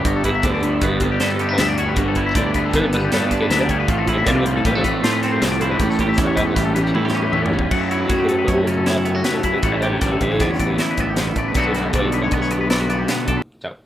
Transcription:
<<
  \new Staff \with { instrumentName = "Clean electric guitar" } { \time 5/4 \key g \lydian \tempo 4 = 156 fis'16 a'16 b'16 e''16 d''16 d''16 b'16 a'16 b'16 a'16 b'16 g'16 b'16 a'16 g'16 b'16 e''16 d''16 cis''16 b'16 | fis'16 a'16 b'16 e''16 d''16 d''16 b'16 a'16 b'16 a'16 b'16 g'16 b'16 a'16 g'16 b'16 e''16 d''16 cis''16 b'16 | f'16 a'16 b'16 e''16 d''16 d''16 b'16 a'16 b'16 a'16 b'16 a'16 c''16 b'16 a'16 c''16 e''16 d''16 c''16 b'16 | g'16 a'16 b'16 e''16 cis''16 cis''16 b'16 a'16 b'16 a'16 b'16 g'16 b'16 a'16 g'16 b'16 e''16 d''16 cis''16 b'16 |
fis''16 e''16 cis''16 b'16 cis''16 g'16 a'16 b'16 cis''16 b'16 cis''16 a'16 cis''16 a'16 cis''16 fis'16 b'16 a'16 e''16 b'16 | fis''16 e''16 d''16 cis''16 d''16 a'16 b'16 cis''16 d''16 cis''16 d''16 b'16 d''16 b'16 d''16 g'16 b'16 a'16 d''16 b'16 | fis''16 e''16 d''16 cis''16 d''16 a'16 b'16 cis''16 d''16 cis''16 d''16 b'16 d''16 b'16 d''16 g'16 b'16 a'16 d''16 b'16 | }
  \new Staff \with { instrumentName = "Overdriven electric guitar" } { \time 5/4 \key g \lydian <g, d g b d'>8 <g b d'>8 <g, d g b d'>8 <g b d'>4 <g b d'>8 <d g b d'>4 <g, d g b d'>8 <g b d'>8 | <g, d g b d'>8 <g b d'>8 <g, d g b d'>8 <g b d'>4 <g b d'>8 <d g b d'>4 <g, d g b d'>8 <g b d'>8 | <a, f a c' f'>8 <a c' f'>8 <a, f a c' f'>8 <a c' f'>4 <a c' f'>8 <f a c' f'>4 <a, f a c' f'>8 <a c' f'>8 | <a, e g cis' e'>8 <g cis' e'>8 <a, e g cis' e'>8 <g cis' e'>4 <g cis' e'>8 <e g cis' e'>4 <a, e g cis' e'>8 <g cis' e'>8 |
<fis a cis' fis'>1~ <fis a cis' fis'>4 | <a, e g cis' e'>1~ <a, e g cis' e'>4 | <b, g b d'>1~ <b, g b d'>4 | }
  \new Staff \with { instrumentName = "Clean electric guitar" } { \time 5/4 \key g \lydian << { g8 e'4. b4 a'8 b16 d'8. fis'8 | r8 e'4. b4 a'8 d'4. | r8 e'4. g16 a8. f'8 c'4 e'8~ | e'8 g'4. g4 e'16 g'16 cis'4. |
r8 e'4. cis'4 e'8 b16 cis'8. e'8~ | e'8 g'4. b4 e'8 b4. | <d a b fis'>8 fis'4. b4 e'16 fis'16 b4 a'8 | } \\ { g,4 d4. g,4. g,4 | g,4 d4. g,4. fis,8 g,8 | a,4 f4. a,4. a,4 | a,4 e4. e,4. a,8 g,8 |
fis,4 fis4. cis4. fis,4 | a,4 d4. e,4. g,8 a,8 | b,4 d4. b,4. b,4 | } >> }
  \new Staff \with { instrumentName = "Fingered electric bass" } { \clef bass \time 5/4 \key g \lydian g,,4 d,4 g,,4 g,4 d,4 | g,,4 d,4 g,,4 g,4 d,4 | a,,4 c,4 a,,4 a,4 c,4 | a,,4 e,4 a,,4 a,4 e,4 |
fis,4 fis,4 fis,2 r8 fis,16 r16 | a,,4 a,,8 a,,8 e,8 a,,8 r8 a,,4 a,,8 | b,,4 b,,4 b,,2 r8 b,,16 r16 | }
  \new DrumStaff \with { instrumentName = "Drums" } \drummode { \time 5/4 <hh bd>8 <hh bd>8 <hh bd>8 hh8 <hh bd>8 <hh bd>8 <hh sn>8 hh8 <hh sn>8 hh8 | <hh bd>8 <hh bd>8 <hh bd>8 <hh bd>8 <hh bd>8 hh8 <hh sn>8 <hh bd>8 <hh sn>8 <hh bd>8 | <hh bd>8 <hh bd>8 <hh bd sn>8 hh8 <hh bd>8 <hh bd>8 <hh sn>8 <hh sn>8 <hh sn>8 hh8 | <hh bd>8 <hh bd>8 <hh bd sn>8 <hh bd>8 <hh bd sn>8 hh8 \tuplet 3/2 { tommh8 sn8 r8 toml8 tomfh8 bd8 } |
<cymc bd>8 hh8 <hh bd>8 hh8 <hh bd>8 hh8 <hh sn>8 hh8 <hh sn>8 <hh bd>8 | <hh bd>8 hh8 <hh bd sn>8 <hh bd>8 <hh bd sn>8 <hh bd>8 <hh sn>8 <hh bd>8 <hh sn>8 <hh bd>8 | <hh bd>8 <hh sn>8 <hh bd>8 hh8 <hh bd>8 hh8 <hh sn>8 hh8 <hh sn>8 <hh bd>8 | }
>>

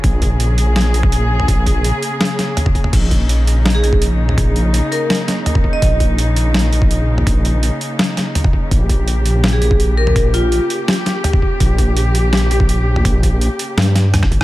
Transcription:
<<
  \new Staff \with { instrumentName = "Vibraphone" } { \time 4/4 \key bes \dorian \tempo 4 = 166 r1 | r1 | r2 r16 aes'16 aes'16 r4 r16 | r4. bes'8 r4. r16 ees''16~ |
ees''8 r2. r8 | r1 | r2 r16 aes'16 aes'16 r8. bes'16 bes'16 | r8 f'8. r2 r8. |
r1 | r1 | }
  \new Staff \with { instrumentName = "Cello section" } { \time 4/4 \key bes \dorian << { aes'1~ | aes'1 | ees'1~ | ees'1~ |
ees'1~ | ees'1 | g'1~ | g'1~ |
g'1~ | g'1 | } \\ { <des bes>1~ | <des bes>1~ | <des bes>1~ | <des bes>1~ |
<des bes>1~ | <des bes>1~ | <des bes>1~ | <des bes>1~ |
<des bes>1~ | <des bes>1 | } >> }
  \new Staff \with { instrumentName = "Detuned saw bass" } { \clef bass \time 4/4 \key bes \dorian bes,,2~ bes,,8 bes,,4. | bes,,8. bes,,8 r2 r8. | bes,,2~ bes,,8 bes,,4. | bes,,8. bes,,8 r2 r8. |
bes,,2~ bes,,8 bes,,4. | bes,,8. bes,,8 r2 r8. | bes,,2~ bes,,8 bes,,4. | bes,,8. bes,,8 r2 r8. |
bes,,2~ bes,,8 bes,,4. | bes,,8. bes,,8 r8. g,4~ g,16 r16 aes,,8 | }
  \new DrumStaff \with { instrumentName = "Drums" } \drummode { \time 4/4 <hh bd>8 <hh bd>8 hh8 hh8 <hh sn>32 hh16. hh16 bd16 hh8. toml16 | <hh bd>8 <hh bd>8 hh8 hh8 <hh sn>32 hh16. <hh sn>8 <hh toml>16 <bd toml>16 <hh bd>16 toml16 | <cymc hh bd>8 <hh bd>8 hh8 hh8 <hh sn>32 hh16. hh16 bd16 hh8. toml16 | <hh bd>8 hh8 hh8 hh8 <hh sn>32 hh16. <hh sn>8 <hh toml>16 <bd toml>16 bd8 |
<hh bd>8 <hh bd>8 hh8 hh8 <hh sn>32 hh16. hh16 bd16 hh8. toml16 | <hh bd>8 hh8 hh8 hh8 <hh sn>32 hh16. <hh sn>8 <hh toml>16 <bd toml>16 bd8 | <hh bd>8 <hh bd>8 hh8 hh8 <hh sn>32 hh16. hh16 bd16 hh8. toml16 | <hh bd>8 hh8 hh8 hh8 <hh sn>32 hh16. <hh sn>8 <hh toml>16 <bd toml>16 bd8 |
<hh bd>8 <hh bd>8 hh8 hh8 <hh sn>32 hh16. hh16 bd16 hh8. toml16 | <hh bd>8 <hh bd>8 hh8 hh8 <hh sn>32 hh16. <hh sn>8 <hh ss toml>16 <bd ss toml>16 <hh bd>8 | }
>>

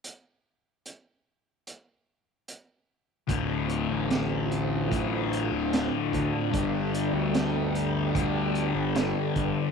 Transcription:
<<
  \new Staff \with { instrumentName = "String machine" } { \time 4/4 \key d \dorian \tempo 4 = 74 << { r1 | <d' a'>1~ | <d' a'>1 | } \\ { r1 | <c' f'>1 | <b g'>1 | } >> }
  \new Staff \with { instrumentName = "Distorted electric guitar" } { \clef bass \time 4/4 \key d \dorian r1 | <d, a, d>2 <d, a, d>2 | <g, d g>2 <g, d g>2 | }
  \new Staff \with { instrumentName = "Picked electric bass" } { \clef bass \time 4/4 \key d \dorian r1 | d,,8. a,,2 d,,8 r16 d,16 r16 | g,,8. d,2 g,,8 r16 g,,16 r16 | }
  \new DrumStaff \with { instrumentName = "Drums" } \drummode { \time 4/4 hh4 hh4 hh4 hh4 | <hh bd>8 hh8 <hh sn>8 hh8 <hh bd>8 hh8 <hh sn>8 <hh bd>8 | <hh bd>8 hh8 <hh sn>8 hh8 <hh bd>8 hh8 <hh sn>8 <hh bd>8 | }
>>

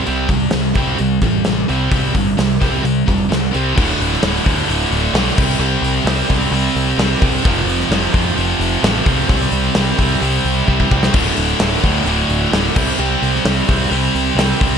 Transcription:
<<
  \new Staff \with { instrumentName = "Distorted electric guitar" } { \clef bass \time 4/4 \key c \lydian \tempo 4 = 130 <c g c'>8 <c g>8 <c g>8 <c g c'>8 <c g>8 <c g>8 <c g>8 <c g c'>8 | <c g c'>8 <c g>8 <c g>8 <c g c'>8 <c g>8 <c g>8 <c g>8 <c g c'>8 | <d, a, d>4 <d, a, d>8 <d, a, d>8 <d, a, d>4 <d, a, d>8 <c g c'>8 | <c g c'>4 <c g c'>8 <c g c'>8 <c g c'>4 <c g c'>8 <c g c'>8 |
<f, c f>4 <f, c f>8 <c f>8 <f, c f>4 <f, c f>8 <f, c f>8 | <c g c'>4 <c g c'>8 <c g c'>8 <c g c'>4 <c g c'>8 <c g c'>8 | <d, a, d>4 <d, a, d>8 <d, a, d>8 <d, a, d>4 <d, a, d>8 <c g c'>8 | <c g c'>4 <c g c'>8 <c g c'>8 <c g c'>4 <c g c'>8 <c g c'>8 | }
  \new Staff \with { instrumentName = "Distorted electric guitar" } { \clef bass \time 4/4 \key c \lydian <c g c'>8 <c g>8 <c g>8 <c g c'>8 <c g>8 <c g>8 <c g>8 <c g c'>8 | <c g c'>8 <c g>8 <c g>8 <c g c'>8 <c g>8 <c g>8 <c g>8 <c g c'>8 | <d, a, d>4 <d, a, d>8 <d, a, d>8 <d, a, d>4 <d, a, d>8 <c g c'>8 | <c g c'>4 <c g c'>8 <c g c'>8 <c g c'>4 <c g c'>8 <c g c'>8 |
<f, c f>4 <f, c f>8 <f, c f>8 <f, c f>4 <f, c f>8 <f, c f>8 | <c g c'>4 <c g c'>8 <c g c'>8 <c g c'>4 <c g c'>8 <c g c'>8 | <d, a, d>4 <d, a, d>8 <d, a, d>8 <d, a, d>4 <d, a, d>8 <c g c'>8 | <c g c'>4 <c g c'>8 <c g c'>8 <c g c'>4 <c g c'>8 <c g c'>8 | }
  \new Staff \with { instrumentName = "Picked electric bass" } { \clef bass \time 4/4 \key c \lydian c,8 c,8 c,8 c,8 c,8 a,,8 a,,8 c,8 | c,8 g,,8 c,8 c,8 c,8 e,,8 c,8 c,8 | d,,8 d,,8 d,,8 d,8 d,,8 d,,8 b,,8 c,8 | c,8 c,8 c,8 c,8 c,8 c,8 c,8 c,8 |
f,,8 f,,8 f,,8 f,8 f,,8 f,,8 a,,8 c,8 | c,8 c,8 c,8 c,8 c,8 c,8 c,8 c,8 | d,,8 d,,8 d,,8 d,8 d,,8 d,,8 d,,8 c,8 | c,8 c,8 c,8 c,8 c,8 c,8 c,8 c,8 | }
  \new DrumStaff \with { instrumentName = "Drums" } \drummode { \time 4/4 hho8 <hho bd>8 <hho sn>8 <hho bd>8 hho8 <hho bd>8 <hho sn>8 hho8 | <hho bd>8 <hho bd>8 <hho sn>8 <hho bd sn>8 hho8 <hho bd>8 <hho sn>8 hho8 | <cymc bd>8 hho16 sn16 <hho sn>8 <hho bd>8 hho8 hho8 <hho sn>8 <cymc bd>8 | r8 hho8 <hho sn>8 <hho bd>8 hho8 hho8 <hho sn>8 <hho bd>8 |
<hho bd>8 hho16 sn16 <hho sn>8 <hho bd>8 hho8 hho8 <hho sn>8 <hho bd>8 | <hho bd>8 hho8 <hho sn>8 <hho bd>8 hho8 hho8 bd16 bd16 bd16 sn16 | <cymc bd>8 hho8 <hho sn>8 <hho bd>8 hho8 hho8 <hho sn>8 <cymc bd>8 | r8 hho16 sn16 <hho sn>8 <hho bd>8 hho8 hho8 <hho sn>8 <hho bd>8 | }
>>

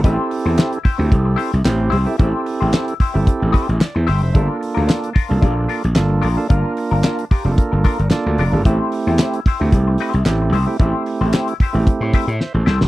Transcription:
<<
  \new Staff \with { instrumentName = "Clean electric guitar" } { \time 4/4 \key a \phrygian \tempo 4 = 111 <e' g' c''>8 r16 <e' g' c''>16 <e' g' c''>8 <e' g' c''>16 r8. <e' g' c''>8 r8 <e' g' c''>8 | <e' g' c''>8 r16 <e' g' c''>16 <e' g' c''>8 <e' g' c''>16 r8. <e' g' c''>8 r8 <e' g' c''>8 | <d' f' bes'>8 r16 <d' f' bes'>16 <d' f' bes'>8 <d' f' bes'>16 r16 <d' f' bes'>8 <d' f' bes'>16 r8. <d' f' bes'>8 | <d' f' bes'>8 r16 <d' f' bes'>16 <d' f' bes'>8 <d' f' bes'>16 r8. <d' f' bes'>8 r8 <d' f' bes'>8 |
<e' g' c''>8 r16 <e' g' c''>16 <e' g' c''>8 <e' g' c''>16 r8. <e' g' c''>8 r8 <e' g' c''>8 | <e' g' c''>8 r16 <e' g' c''>16 <e' g' c''>8 <e' g' c''>16 r8. <e' g' c''>8 r8 <e' g' c''>8 | }
  \new Staff \with { instrumentName = "Tonewheel organ" } { \time 4/4 \key a \phrygian << { r1 | r2. d''16 <c'' e''>16 <e'' g''>16 <c'' e''>16~ | <c'' e''>16 r2. r8. | r4. g'8 bes'4 d''4 |
r1 | r2. <c'' e''>16 <a' c''>16 a'16 <e' g'>16 | } \\ { <c' e' g' a'>4. r16 <c' e' g' a'>4 r16 <c' e' g' c''>8 r16 <c' e' g' a'>16 | <c' e' g' a'>4. r16 <c' e' g' a'>4 r4 r16 | <a bes d' f' a'>4. r16 <bes d' f' a'>4 r16 <bes d' f' a'>8 r16 <bes d' f' a'>16 | <bes d' f' bes'>4. r16 <bes d' f' g' a'>4 r16 <bes d' f' a'>8 r16 <bes d' f' a'>16 |
<a c' e' g'>4. r16 <a c' e' g'>4 r16 <a c' e' g'>8 r16 <a c' e' g'>16 | <a c' e' g'>4. r16 <a c' e' g'>4 r4 r16 | } >> }
  \new Staff \with { instrumentName = "Slap bass" } { \clef bass \time 4/4 \key a \phrygian a,,16 r8 e,16 r8. d,16 c,8 r16 c,16 a,,8 c,16 r16 | a,,16 r8 a,,16 r8. g,,16 r16 a,,16 r16 a,,16 r16 e,16 g,,16 f,,16 | g,,16 r8 d,16 r8. c,16 bes,,8 r16 bes,,16 g,,8 bes,,16 r16 | g,,16 r8 g,,16 r8. f,,16 r16 g,,16 r16 g,,16 r16 d,16 f,,16 g,,16 |
a,,16 r8 e,16 r8. d,16 c,8 r16 c,16 a,,8 c,16 r16 | a,,16 r8 a,,16 r8. a,,16 r16 a,16 r16 a,16 r16 a,,16 c,16 f,,16 | }
  \new DrumStaff \with { instrumentName = "Drums" } \drummode { \time 4/4 <hh bd>8 hho8 <hc hh sn>16 hh16 <hho bd>8 <hh bd>8 hho16 hh16 <hc hh sn>8 hho8 | <hh bd>8 hho8 <hc hh sn>16 hh16 <hho bd>8 <hh bd>8 <hho bd>16 hh16 <hc hh sn>8 hho8 | <hh bd>8 hho8 <hc hh sn>16 hh16 <hho bd>8 <hh bd>8 hho16 hh16 <hc hh sn>8 hho8 | <hh bd>8 hho8 <hc hh sn>16 hh16 <hho bd>8 <hh bd>8 <hho bd>16 hh16 <hc hh sn>8 hho8 |
<hh bd>8 hho8 <hc hh sn>16 hh16 <hho bd>8 <hh bd>8 hho16 hh16 <hc hh sn>8 hho8 | <hh bd>8 hho8 <hc hh sn>16 hh16 <hho bd>8 <hh bd>8 <hho bd>16 hh16 sn8 sn16 sn16 | }
>>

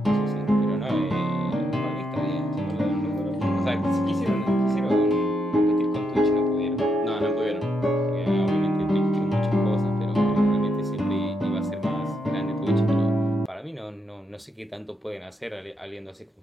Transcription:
\new Staff \with { instrumentName = "Nylon-string guitar" } { \time 4/4 \key c \minor \tempo 4 = 143 << { <aes c' f'>4 <aes c' f'>8 r8 <f ces' ees'>8 <f ces' ees'>4 <ees bes d'>8~ | <ees bes d'>8 r8 <ees bes d'>4. <ees bes d'>4. | <f bes des'>4 <f bes des'>4 <g bes e'>8 <g bes e'>4 <c' ees' aes'>8~ | <c' ees' aes'>4 <c' ees' aes'>4. <c' ees' aes'>4. |
<d' gis' cis''>4 <d' gis' cis''>4. <d' gis' cis''>4 <g d' f'>8~ | <g d' f'>4 <g d' f'>4. <g d' f'>4. | <aes c' f'>8 <aes c' f'>4. <f b d'>8 r8 <f b d'>8 r8 | <ees bes d'>8 r8 <ees bes d'>4 <g cis' e'>8 <g cis' e'>4. | } \\ { d2 des2 | c2 g,2 | g,2 c2 | f2 c2 |
e2 b,2 | ees2 bes,2 | d2 g,2 | c2 a,2 | } >> }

